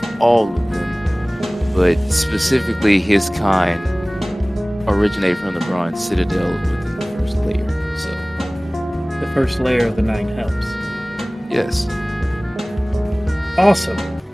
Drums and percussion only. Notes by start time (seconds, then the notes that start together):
0.02 snare, closed hi-hat
0.37 closed hi-hat
0.57 kick
0.73 closed hi-hat
0.92 closed hi-hat
1.06 kick, closed hi-hat
1.28 closed hi-hat
1.43 snare, closed hi-hat
1.61 kick
1.76 kick, open hi-hat
1.96 kick
2.11 kick, closed hi-hat
2.46 closed hi-hat
2.81 snare, closed hi-hat
3.16 closed hi-hat
3.52 closed hi-hat
3.85 kick, closed hi-hat
4.22 snare, closed hi-hat
4.40 kick
4.56 closed hi-hat
4.90 kick, closed hi-hat
5.25 closed hi-hat
5.60 snare, closed hi-hat
5.95 closed hi-hat
6.15 kick
6.31 snare, closed hi-hat
6.64 kick, closed hi-hat
6.86 closed hi-hat
7.01 snare, closed hi-hat
7.19 kick
7.34 kick, closed hi-hat
7.54 kick
7.69 kick, closed hi-hat
8.04 closed hi-hat
8.39 snare, closed hi-hat
8.74 closed hi-hat
9.10 closed hi-hat
9.43 kick, closed hi-hat
9.65 closed hi-hat
9.80 snare, closed hi-hat
9.98 kick
10.14 closed hi-hat
10.48 kick, closed hi-hat
10.83 closed hi-hat
11.19 snare, closed hi-hat
11.53 closed hi-hat
11.73 kick, closed hi-hat
11.89 snare, closed hi-hat
12.08 closed hi-hat
12.22 kick, closed hi-hat
12.59 snare, closed hi-hat
12.77 kick
12.93 kick, closed hi-hat
13.12 kick
13.27 kick, closed hi-hat
13.62 closed hi-hat
13.98 snare, closed hi-hat